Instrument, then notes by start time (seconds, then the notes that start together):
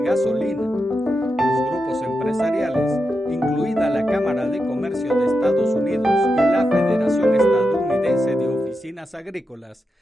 grand piano
0.07 G3 C5
0.24 A3
0.41 D4
0.58 A3
0.73 G3
0.90 B3
1.06 D4
1.22 B3
1.39 C3 A5
1.56 C4
1.72 E4
1.90 C4
2.06 C3
2.23 A3
2.39 E4 E5
2.58 C4
2.74 D3 D5
2.91 B3
3.09 G4
3.25 B3
3.42 D3 F#5
3.59 A3
3.76 D4 E5
3.93 A3
4.08 G3 D5
4.25 B3
4.42 D4
4.59 B3
4.77 G3
4.94 D4
5.10 B3 B4
5.27 D4
5.42 G3 C5
5.58 A3
5.76 D4
5.90 A3
6.05 G3 G5
6.23 B3
6.38 D4 E5
6.56 B3
6.71 F3 D5
6.89 A3
7.07 D4
7.23 A3 C5
7.39 G3 B4
7.57 G3
7.74 F4
7.90 G3 D5
8.06 C3 G3 E4 C5